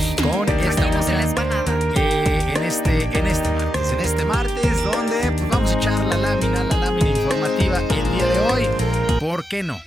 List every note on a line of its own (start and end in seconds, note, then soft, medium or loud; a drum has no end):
0.00 0.11 D#2 medium
0.00 0.73 D#3 medium
0.00 0.77 D#3 medium
0.00 1.40 D#3 medium
0.00 0.18 A#3 medium
0.00 0.47 A#3 medium
0.00 0.47 D4 medium
0.00 0.47 D#4 medium
0.00 0.48 D#4 medium
0.00 0.48 G4 medium
0.00 0.73 G4 medium
0.00 0.77 G4 medium
0.00 0.48 D5 medium
0.00 0.75 D5 medium
0.00 closed hi-hat medium
0.18 0.29 D#2 medium
0.18 0.77 A#3 medium
0.18 snare loud
0.18 closed hi-hat loud
0.33 closed hi-hat medium
0.47 0.59 D2 medium
0.47 0.67 A#3 medium
0.47 1.36 D4 medium
0.47 0.68 D#4 medium
0.47 0.68 G4 medium
0.47 0.68 D5 medium
0.47 kick medium
0.47 closed hi-hat medium
0.63 0.74 D#2 medium
0.63 closed hi-hat soft
0.77 1.00 D#2 loud
0.77 1.62 D#3 medium
0.77 1.58 A#3 medium
0.77 1.06 A#3 medium
0.77 1.58 D#4 medium
0.77 1.39 D#4 medium
0.77 1.58 G4 medium
0.77 1.95 G4 medium
0.77 1.58 D5 medium
0.77 kick loud
0.77 closed hi-hat medium
0.92 closed hi-hat soft
1.07 1.29 D#2 medium
1.07 1.65 A#3 medium
1.07 closed hi-hat medium
1.22 closed hi-hat soft
1.37 1.59 D2 medium
1.37 2.25 D4 medium
1.37 1.67 C5 medium
1.37 cross-stick loud
1.37 closed hi-hat medium
1.52 closed hi-hat soft
1.66 1.89 D#2 medium
1.66 2.54 A#3 medium
1.66 1.95 A#4 medium
1.66 closed hi-hat medium
1.81 closed hi-hat medium
1.96 3.14 G4 medium
1.96 2.52 G4 loud
1.96 kick medium
1.96 closed hi-hat medium
2.11 closed hi-hat soft
2.26 2.48 D#2 medium
2.26 2.84 D4 medium
2.26 kick medium
2.26 closed hi-hat medium
2.40 closed hi-hat medium
2.55 2.95 A#3 medium
2.55 3.14 A#3 medium
2.55 2.96 D#4 medium
2.55 2.97 D#4 medium
2.55 2.96 G4 medium
2.55 2.96 D5 medium
2.55 cross-stick loud
2.55 closed hi-hat medium
2.70 closed hi-hat medium
2.85 3.07 A#1 medium
2.85 3.73 D4 medium
2.85 kick medium
2.85 closed hi-hat medium
3.00 closed hi-hat soft
3.14 3.37 D#2 medium
3.14 4.00 D#3 medium
3.14 3.95 A#3 medium
3.14 3.43 A#3 medium
3.14 3.71 D#4 medium
3.14 3.95 G4 medium
3.14 4.32 G4 medium
3.14 3.96 D5 medium
3.14 kick loud
3.14 closed hi-hat medium
3.30 closed hi-hat soft
3.45 3.67 D#2 medium
3.45 4.03 A#3 medium
3.45 closed hi-hat medium
3.59 closed hi-hat soft
3.74 3.97 D2 medium
3.74 4.63 D4 medium
3.74 4.07 C5 medium
3.74 cross-stick loud
3.74 closed hi-hat medium
3.89 closed hi-hat soft
4.04 4.26 D#2 medium
4.04 4.92 A#3 medium
4.04 4.36 A#4 medium
4.04 closed hi-hat medium
4.18 closed hi-hat soft
4.33 5.52 G4 medium
4.33 4.64 G4 medium
4.33 kick medium
4.33 closed hi-hat medium
4.48 closed hi-hat soft
4.63 4.86 D#2 medium
4.63 4.78 C4 medium
4.63 5.19 A#4 medium
4.63 kick medium
4.63 closed hi-hat medium
4.78 5.22 D4 soft
4.78 closed hi-hat medium
4.93 5.33 A#3 medium
4.93 5.52 A#3 medium
4.93 5.33 D#4 medium
4.93 5.34 G4 medium
4.93 5.34 D5 medium
4.93 cross-stick loud
4.93 closed hi-hat medium
5.08 closed hi-hat medium
5.23 5.45 D#2 medium
5.23 5.58 D4 medium
5.23 closed hi-hat medium
5.38 closed hi-hat soft
5.52 5.75 G#1 loud
5.52 6.38 G#2 medium
5.52 6.33 G#3 medium
5.52 6.33 C4 medium
5.52 5.81 C4 medium
5.52 6.33 D#4 medium
5.52 6.14 D#4 medium
5.52 6.71 G#4 medium
5.52 6.33 C5 medium
5.52 kick loud
5.52 closed hi-hat medium
5.67 closed hi-hat soft
5.82 6.04 G#1 medium
5.82 6.40 C4 medium
5.82 closed hi-hat medium
5.97 closed hi-hat soft
6.12 6.34 G1 medium
6.12 7.00 D#4 medium
6.12 6.42 C5 loud
6.12 cross-stick loud
6.12 closed hi-hat medium
6.26 closed hi-hat soft
6.41 6.64 G#1 medium
6.41 7.30 C4 medium
6.41 6.74 A#4 medium
6.41 closed hi-hat medium
6.56 closed hi-hat medium
6.71 7.90 G#4 medium
6.71 7.33 G#4 loud
6.71 kick medium
6.71 closed hi-hat medium
6.86 closed hi-hat soft
7.01 7.23 G#1 medium
7.01 7.59 D#4 medium
7.01 kick medium
7.01 closed hi-hat medium
7.15 closed hi-hat medium
7.30 7.71 G#3 medium
7.30 7.71 C4 medium
7.30 7.96 C4 medium
7.30 7.71 D#4 medium
7.30 7.76 D#4 medium
7.30 7.71 C5 medium
7.30 cross-stick loud
7.30 closed hi-hat medium
7.45 closed hi-hat medium
7.60 7.83 F1 medium
7.60 7.96 D#4 medium
7.60 kick medium
7.60 closed hi-hat medium
7.75 closed hi-hat soft
7.90 8.12 A#1 loud
7.90 8.75 A#2 medium
7.90 9.20 F3 medium
7.90 8.70 G#3 medium
7.90 8.71 D4 medium
7.90 8.71 F4 medium
7.90 9.08 G#4 medium
7.90 8.71 A#4 medium
7.90 kick loud
7.90 closed hi-hat medium
8.05 closed hi-hat soft
8.20 8.42 A#1 medium
8.20 8.79 A#3 medium
8.20 8.76 C5 loud
8.20 closed hi-hat medium
8.34 closed hi-hat soft
8.49 8.72 G#1 medium
8.49 9.20 D4 medium
8.49 cross-stick loud
8.49 closed hi-hat medium
8.64 closed hi-hat soft
8.79 9.02 A#1 medium
8.79 9.20 A#3 medium
8.79 9.20 A#4 medium
8.79 closed hi-hat medium
8.94 closed hi-hat soft
9.09 9.20 A#2 loud
9.09 9.20 G#4 medium
9.09 kick medium
9.09 closed hi-hat medium